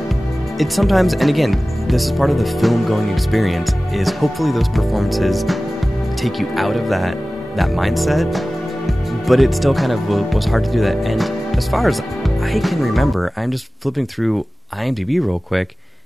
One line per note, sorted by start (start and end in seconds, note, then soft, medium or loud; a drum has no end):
0.00 1.87 D3 medium
0.00 0.80 A3 medium
0.00 4.71 A3 medium
0.00 1.87 B3 medium
0.00 0.82 E4 medium
0.00 0.83 G4 medium
0.00 1.87 G4 medium
0.00 0.85 B4 medium
0.00 1.91 D5 medium
0.00 0.44 E5 medium
0.11 0.44 B1 medium
0.11 kick medium
0.11 shaker soft
0.32 shaker soft
0.47 shaker medium
0.67 muted fingered electric bass stroke soft
0.67 shaker medium
0.80 1.16 A1 medium
0.80 1.58 A3 medium
0.80 1.59 E4 medium
0.80 1.60 G4 medium
0.80 kick loud
0.85 1.61 B4 medium
0.85 0.92 D#5 medium
0.94 1.65 E5 medium
1.04 shaker soft
1.18 snare loud
1.18 shaker medium
1.39 shaker soft
1.53 1.87 D#1 loud
1.53 kick medium
1.75 shaker soft
1.87 2.57 E1 loud
1.87 2.15 E3 medium
1.87 4.72 E3 medium
1.87 4.73 D4 medium
1.87 2.16 E4 medium
1.87 4.72 F#4 medium
1.87 2.17 F#4 medium
1.87 kick loud
1.87 shaker medium
1.92 2.18 A4 medium
1.92 2.19 D5 medium
2.10 shaker soft
2.23 3.26 E3 medium
2.23 3.27 E4 medium
2.23 3.28 F#4 medium
2.23 shaker soft
2.28 3.29 A4 medium
2.28 3.30 B4 medium
2.46 shaker soft
2.61 snare loud
2.61 shaker medium
2.82 shaker soft
2.97 shaker medium
3.17 3.31 F#1 loud
3.17 kick medium
3.17 shaker soft
3.33 shaker medium
3.53 shaker medium
3.68 4.01 F#1 loud
3.68 kick loud
3.89 shaker soft
4.03 4.25 D5 medium
4.03 4.25 F#5 medium
4.03 snare loud
4.03 shaker medium
4.24 4.40 F#5 medium
4.24 4.40 A5 medium
4.24 shaker soft
4.41 4.60 B5 medium
4.61 4.75 G#1 medium
4.61 4.96 F#5 medium
4.61 4.95 A5 medium
4.61 kick medium
4.61 shaker medium
4.73 5.43 A1 loud
4.73 7.59 D3 medium
4.73 5.01 A3 medium
4.73 7.59 A3 medium
4.73 7.59 B3 medium
4.73 5.02 E4 medium
4.73 7.59 G4 medium
4.73 5.03 G4 medium
4.73 kick loud
4.73 shaker medium
4.79 5.04 B4 medium
4.79 5.05 D5 medium
4.96 shaker soft
5.09 6.12 A3 medium
5.09 6.13 E4 medium
5.09 6.14 G4 medium
5.09 shaker soft
5.14 6.15 B4 medium
5.14 5.21 C#5 medium
5.23 6.19 D5 medium
5.31 shaker soft
5.47 snare loud
5.47 shaker medium
5.68 shaker soft
5.83 6.16 B1 medium
5.83 kick medium
5.83 shaker medium
6.04 shaker soft
6.52 7.30 A3 medium
6.52 7.31 E4 medium
6.52 7.32 G4 medium
6.58 7.33 B4 medium
6.58 6.64 C#5 medium
6.66 7.37 D5 medium
7.59 8.29 E1 loud
7.59 7.87 E3 medium
7.59 10.44 E3 medium
7.59 13.13 A3 medium
7.59 10.44 D4 medium
7.59 7.88 E4 medium
7.59 10.44 F#4 medium
7.59 7.89 F#4 medium
7.59 kick loud
7.59 closed hi-hat medium
7.59 shaker medium
7.64 7.90 A4 medium
7.64 7.91 D5 loud
7.82 shaker soft
7.94 8.98 E3 medium
7.94 8.99 E4 medium
7.94 9.00 F#4 medium
7.94 shaker soft
7.98 9.01 A4 medium
7.98 9.02 B4 medium
7.98 closed hi-hat medium
8.17 shaker soft
8.32 snare loud
8.32 closed hi-hat medium
8.32 shaker medium
8.53 shaker soft
8.68 closed hi-hat medium
8.68 shaker medium
8.89 9.03 F#1 loud
8.89 kick medium
8.89 shaker soft
9.05 closed hi-hat medium
9.05 shaker medium
9.24 shaker medium
9.38 9.73 F#1 medium
9.38 10.15 E3 medium
9.38 10.16 E4 medium
9.38 10.17 F#4 medium
9.38 kick loud
9.38 closed hi-hat medium
9.43 10.18 A4 medium
9.43 9.78 D5 medium
9.61 shaker soft
9.75 9.96 B5 medium
9.75 snare loud
9.75 closed hi-hat medium
9.75 shaker medium
9.96 10.11 F#5 medium
9.96 10.11 A5 medium
9.96 shaker soft
10.10 10.32 D5 medium
10.10 10.31 F#5 medium
10.10 closed hi-hat medium
10.32 10.46 G#1 medium
10.32 10.66 E5 medium
10.32 kick medium
10.32 shaker soft
10.44 11.14 A1 loud
10.44 13.13 D3 medium
10.44 10.72 A3 medium
10.44 13.13 B3 medium
10.44 10.73 E4 medium
10.44 13.13 G4 medium
10.44 10.74 G4 medium
10.44 kick loud
10.44 closed hi-hat medium
10.44 shaker medium
10.50 10.75 B4 medium
10.50 10.76 D5 medium
10.68 shaker soft
10.80 11.84 A3 medium
10.80 11.85 E4 medium
10.80 11.86 G4 medium
10.80 closed hi-hat medium
10.80 shaker soft
10.86 11.86 B4 medium
10.86 11.87 D5 medium
11.03 shaker soft
11.18 snare loud
11.18 closed hi-hat medium
11.18 shaker medium
11.39 shaker soft
11.54 11.87 B1 loud
11.54 kick medium
11.54 closed hi-hat medium
11.54 shaker medium
11.75 shaker soft
11.90 closed hi-hat medium
11.90 shaker medium
12.10 muted fingered electric bass stroke soft
12.10 shaker medium
12.23 12.58 A1 medium
12.23 13.01 A3 medium
12.23 13.02 E4 medium
12.23 13.03 G4 medium
12.23 kick loud
12.23 closed hi-hat medium
12.28 13.04 B4 medium
12.28 13.04 C#5 medium
12.46 shaker soft
12.60 snare loud
12.60 closed hi-hat medium
12.60 shaker medium
12.82 12.96 D6 medium
12.82 shaker soft
12.95 13.13 D#1 medium
12.95 13.13 D5 medium
12.95 13.13 B5 medium
12.95 kick medium
12.95 closed hi-hat medium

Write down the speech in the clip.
it sometimes and again this is part of the film going experience is hopefully those performances take you out of that that mindset, but it still kind of w- was hard to do that. And as far as I can remember, I'm just flipping through IMDb real quick.